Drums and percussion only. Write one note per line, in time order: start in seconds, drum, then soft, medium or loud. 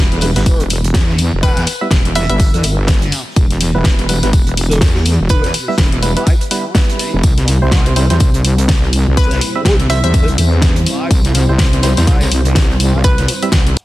0.12 closed hi-hat soft
0.21 open hi-hat medium
0.21 tambourine medium
0.36 snare medium
0.36 closed hi-hat medium
0.46 kick loud
0.46 closed hi-hat medium
0.46 tambourine medium
0.60 closed hi-hat soft
0.70 open hi-hat loud
0.70 tambourine medium
0.84 closed hi-hat soft
0.94 kick loud
0.94 snare loud
0.94 closed hi-hat medium
0.94 tambourine medium
1.09 snare soft
1.18 open hi-hat medium
1.18 tambourine medium
1.43 kick loud
1.43 closed hi-hat medium
1.43 tambourine medium
1.57 snare medium
1.57 closed hi-hat medium
1.67 open hi-hat loud
1.67 tambourine medium
1.91 kick loud
1.91 snare loud
1.91 closed hi-hat medium
1.91 tambourine medium
2.05 closed hi-hat soft
2.15 open hi-hat medium
2.15 tambourine medium
2.29 closed hi-hat medium
2.40 kick loud
2.40 closed hi-hat medium
2.40 tambourine medium
2.54 closed hi-hat soft
2.63 open hi-hat loud
2.63 tambourine medium
2.87 kick loud
2.87 snare loud
2.87 closed hi-hat medium
2.87 tambourine medium
3.02 closed hi-hat soft
3.12 open hi-hat medium
3.12 tambourine medium
3.36 kick loud
3.36 closed hi-hat medium
3.36 tambourine medium
3.50 snare soft
3.50 closed hi-hat soft
3.60 snare soft
3.60 open hi-hat loud
3.60 tambourine medium
3.84 kick loud
3.84 snare loud
3.84 closed hi-hat medium
3.84 tambourine medium
3.99 closed hi-hat soft
4.09 open hi-hat medium
4.09 tambourine medium
4.23 snare medium
4.23 closed hi-hat soft
4.33 kick loud
4.33 closed hi-hat medium
4.33 tambourine medium
4.47 closed hi-hat soft
4.57 open hi-hat loud
4.57 tambourine medium
4.71 closed hi-hat soft
4.81 kick loud
4.81 snare loud
4.81 closed hi-hat medium
4.81 tambourine medium
4.96 snare soft
5.05 open hi-hat loud
5.05 tambourine medium
5.29 kick loud
5.29 closed hi-hat medium
5.29 tambourine medium
5.44 snare soft
5.44 closed hi-hat soft
5.54 open hi-hat loud
5.54 tambourine medium
5.78 kick loud
5.78 snare loud
5.78 closed hi-hat medium
5.78 tambourine medium
5.92 closed hi-hat soft
6.02 open hi-hat medium
6.02 tambourine medium
6.17 closed hi-hat soft
6.27 kick loud
6.27 closed hi-hat medium
6.27 tambourine medium
6.41 closed hi-hat soft
6.51 open hi-hat loud
6.51 tambourine medium
6.75 kick loud
6.75 snare loud
6.75 closed hi-hat medium
6.75 tambourine medium
6.90 closed hi-hat soft
6.99 open hi-hat medium
6.99 tambourine medium
7.23 kick loud
7.23 closed hi-hat medium
7.23 tambourine medium
7.38 snare soft
7.38 closed hi-hat soft
7.48 snare soft
7.48 open hi-hat loud
7.48 tambourine medium
7.71 kick loud
7.71 snare loud
7.71 closed hi-hat medium
7.71 tambourine medium
7.86 closed hi-hat soft
7.96 open hi-hat medium
7.96 tambourine medium
8.10 snare medium
8.10 closed hi-hat soft
8.20 kick loud
8.20 closed hi-hat medium
8.20 tambourine medium
8.34 closed hi-hat soft
8.45 open hi-hat loud
8.45 tambourine medium
8.58 closed hi-hat soft
8.68 kick loud
8.68 snare loud
8.68 closed hi-hat medium
8.68 tambourine medium
8.83 snare soft
8.93 open hi-hat medium
8.93 tambourine medium
9.17 kick loud
9.17 closed hi-hat medium
9.17 tambourine medium
9.31 snare soft
9.31 closed hi-hat soft
9.41 open hi-hat loud
9.41 tambourine medium
9.65 kick loud
9.65 snare loud
9.65 closed hi-hat medium
9.65 tambourine medium
9.80 closed hi-hat soft
9.90 open hi-hat medium
9.90 tambourine medium
10.04 closed hi-hat medium
10.14 kick loud
10.14 closed hi-hat medium
10.14 tambourine medium
10.28 closed hi-hat soft
10.38 open hi-hat loud
10.38 tambourine medium
10.62 kick loud
10.62 snare loud
10.62 closed hi-hat medium
10.62 tambourine medium
10.76 closed hi-hat soft
10.86 open hi-hat medium
10.86 tambourine medium
11.11 kick loud
11.11 closed hi-hat medium
11.11 tambourine medium
11.25 snare soft
11.25 closed hi-hat medium
11.34 snare soft
11.34 open hi-hat loud
11.34 tambourine medium
11.58 kick loud
11.58 snare loud
11.58 closed hi-hat medium
11.58 tambourine medium
11.73 closed hi-hat soft
11.83 snare loud
11.83 open hi-hat medium
11.83 tambourine medium
11.97 snare medium
11.97 closed hi-hat medium
11.97 tambourine medium
12.07 kick loud
12.07 snare loud
12.07 closed hi-hat medium
12.07 tambourine medium
12.21 snare loud
12.21 tambourine medium
12.31 open hi-hat medium
12.31 tambourine medium
12.45 closed hi-hat soft
12.55 kick loud
12.55 snare loud
12.55 closed hi-hat medium
12.55 tambourine medium
12.70 snare soft
12.80 open hi-hat medium
12.80 tambourine medium
13.04 kick loud
13.04 closed hi-hat medium
13.04 tambourine medium
13.17 snare medium
13.17 closed hi-hat medium
13.28 open hi-hat loud
13.28 tambourine medium
13.42 closed hi-hat soft
13.52 kick loud
13.52 snare loud
13.52 closed hi-hat medium
13.52 tambourine medium
13.67 closed hi-hat soft